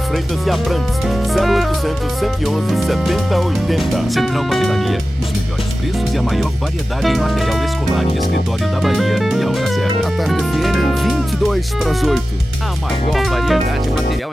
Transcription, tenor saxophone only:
0.00 0.19 C4 medium
0.21 0.36 D#3 soft
0.34 0.58 F#3 medium
0.57 0.72 A#3 medium
0.71 0.94 B3 medium
0.93 1.08 C4 medium
1.07 1.28 C#4 medium
1.29 1.44 D#4 loud
1.42 1.66 F4 loud
1.64 1.80 D#4 loud
1.79 2.00 C#4 medium
2.00 2.16 B3 medium
2.15 2.36 C4 medium
2.38 2.53 D#3 soft
2.51 2.74 F#3 medium
2.72 3.56 C4 medium
4.17 4.32 F#4 loud
4.30 4.51 F4 medium
4.51 4.96 F#4 loud
7.04 7.20 E4 loud
7.18 7.39 D#4 loud
7.40 7.85 E4 loud
8.61 8.81 D#4 medium
8.84 9.01 G#4 loud
8.99 9.20 C5 loud
9.20 9.36 A4 loud
9.35 9.58 A#4 medium
9.56 9.71 C5 loud
9.70 9.91 B4 medium
9.94 10.07 A#4 loud
10.06 10.27 A4 medium
10.29 10.43 F#4 medium
10.42 10.63 F4 medium
10.64 11.43 F4 medium
11.71 11.87 G#4 loud
11.85 12.06 F#4 medium
12.07 12.18 F4 medium
13.15 13.29 G4 loud
13.28 13.50 F4 loud
13.50 13.57 D#4 loud

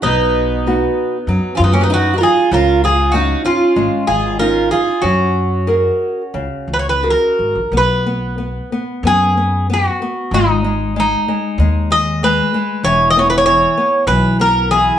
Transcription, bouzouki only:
0.03 1.57 D#4 medium
1.57 1.63 F4 medium
1.64 1.72 D#4 medium
1.74 1.81 C#4 medium
1.83 1.91 D#4 medium
1.94 2.16 F#4 medium
2.18 2.22 A#4 medium
2.23 2.51 G#4 medium
2.54 2.82 A#4 medium
2.85 3.13 G#4 medium
3.12 3.42 F#4 medium
3.46 4.10 F4 medium
4.07 4.39 G#4 medium
4.39 4.71 A#4 medium
4.71 5.04 G#4 medium
5.02 7.34 F#4 medium
6.73 6.79 B4 medium
6.79 6.85 C#5 medium
6.89 7.08 B4 medium
7.10 7.77 A#4 medium
7.77 9.06 B4 medium
9.07 9.66 G#4 loud
9.74 10.34 F#4 medium
10.34 10.98 D#4 medium
11.00 11.94 D#4 medium
11.92 12.23 D#5 loud
12.24 12.84 B4 loud
12.84 13.09 C#5 loud
13.11 13.18 D#5 loud
13.19 13.27 C#5 medium
13.30 13.37 B4 medium
13.38 13.45 C#5 medium
13.46 14.04 C#5 loud
14.07 14.36 B4 loud
14.41 14.69 A#4 loud
14.71 14.98 G#4 medium

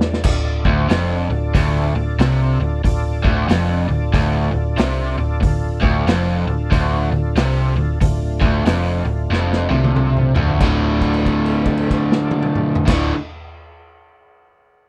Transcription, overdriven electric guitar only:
0.25 0.57 D2 medium
0.66 0.89 D2 loud
0.89 1.28 F2 medium
1.30 1.49 D2 medium
1.54 1.93 D2 loud
1.96 2.15 D2 medium
2.19 2.58 C3 loud
2.60 2.79 D2 medium
2.84 3.16 D2 medium
3.24 3.47 D2 loud
3.49 3.87 F2 loud
3.89 4.08 D2 medium
4.13 4.51 D2 loud
4.52 4.72 D2 medium
4.78 5.17 C3 loud
5.18 5.38 D2 medium
5.41 5.74 D2 medium
5.81 6.06 D2 loud
6.07 6.46 F2 loud
6.48 6.67 D2 medium
6.71 7.10 D2 medium
7.12 7.32 D2 medium
7.36 7.76 C3 loud
7.76 7.96 D2 medium
8.02 8.34 D2 medium
8.41 8.65 D2 loud
8.66 9.05 F2 loud
9.05 9.26 D2 medium
9.30 9.70 F2 loud
9.70 10.34 C3 medium
10.35 10.59 D2 medium
10.60 12.86 D2 loud
10.60 12.88 A2 loud
10.60 12.90 D3 loud
12.86 13.12 D2 loud
12.86 13.14 A2 loud
12.90 13.14 D3 loud

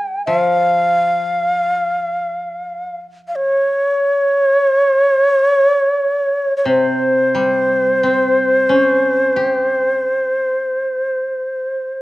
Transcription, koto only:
0.00 0.32 G3 soft
0.00 0.37 C#4 soft
0.00 1.04 G4 soft
0.00 1.72 G#4 soft
0.27 3.65 F3 soft
6.65 10.03 C3 soft
7.35 10.03 G3 soft
8.03 10.71 C4 soft
8.69 11.38 C#4 soft
9.36 12.01 G4 soft

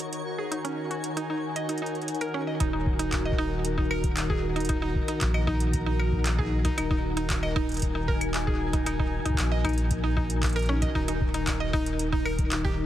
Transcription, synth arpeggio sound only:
0.38 0.50 G#4 medium
0.52 0.63 D#4 medium
0.65 0.76 C#4 medium
0.91 1.02 F#4 medium
1.17 1.28 D#4 medium
1.30 1.37 D#4 medium
1.56 1.67 D#5 medium
1.69 1.76 D#4 medium
1.82 1.93 D#4 medium
2.21 2.32 A#4 loud
2.34 2.41 C#4 medium
2.47 2.54 D#5 medium
2.60 2.67 D#4 medium
2.73 2.85 D#4 medium
2.99 3.11 D#4 medium
3.25 3.32 D#5 medium
3.38 3.50 D#4 loud
3.78 3.89 D#4 medium
3.91 4.02 A#4 medium
4.30 4.42 G#4 medium
4.56 4.68 D#4 medium
4.69 4.76 D#4 medium
4.82 4.93 D#4 medium
5.08 5.19 D#4 medium
5.34 5.41 D#5 medium
5.47 5.59 D#4 loud
5.86 5.98 D#4 medium
6.00 6.11 A#4 medium
6.39 6.51 G#4 medium
6.65 6.76 D#4 medium
6.78 6.84 D#4 medium
6.91 7.02 D#4 medium
7.17 7.28 D#4 medium
7.43 7.50 D#5 medium
7.56 7.67 D#4 loud
7.95 8.06 D#4 medium
8.08 8.19 A#4 medium
8.47 8.60 G#4 medium
8.73 8.85 D#4 medium
8.86 8.93 D#4 medium
8.99 9.11 D#4 medium
9.25 9.37 D#4 medium
9.52 9.58 D#5 medium
9.65 9.76 D#4 loud
10.04 10.15 D#4 medium
10.17 10.28 D#4 medium
10.56 10.67 A#4 loud
10.69 10.76 C#4 loud
10.82 10.89 D#5 medium
10.95 11.02 D#4 medium
11.08 11.19 D#4 medium
11.34 11.46 D#4 medium
11.60 11.67 D#5 medium
11.73 11.85 D#4 loud
12.13 12.24 D#4 medium
12.26 12.37 A#4 medium
12.65 12.77 G4 medium

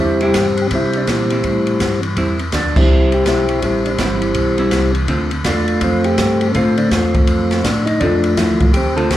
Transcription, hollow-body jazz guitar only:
0.21 0.33 G3 medium
0.21 0.33 C4 medium
0.21 0.33 E4 medium
1.31 1.78 G3 soft
1.31 1.78 C4 medium
1.31 1.78 E4 soft
2.17 2.37 G3 medium
2.17 2.38 C4 medium
2.17 2.38 E4 medium
3.99 4.19 G3 medium
3.99 4.20 C4 medium
3.99 4.20 E4 medium
4.58 5.05 G3 medium
4.58 5.06 C4 medium
4.58 5.06 E4 medium
5.08 5.29 D3 medium
5.08 5.29 A3 medium
5.08 5.29 C4 medium
5.08 5.30 F4 medium
6.54 6.75 D3 medium
6.54 6.75 A3 medium
6.54 6.76 C4 medium
6.54 6.76 F4 medium
8.01 8.56 D3 medium
8.01 8.56 A3 medium
8.01 8.56 C4 medium
8.01 8.56 F4 medium
8.96 9.09 D3 medium
8.96 9.09 A3 medium
8.96 9.09 C4 medium
8.96 9.09 F4 medium

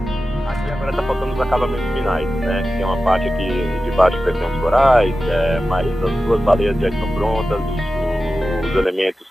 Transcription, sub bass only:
0.07 0.68 D#1 loud
0.71 2.17 D#1 medium
2.21 3.45 D#1 loud
3.49 4.10 D#1 loud
4.13 5.59 D#1 medium
5.63 6.88 D#1 loud
6.92 7.53 D#1 loud
7.56 8.85 D#1 medium

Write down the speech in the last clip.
Aqui agora tá faltando os acabamentos finais, né? Tem uma parte aqui de baixo que vai ter uns corais, é, mas as duas baleias já estão prontas, os, os elementos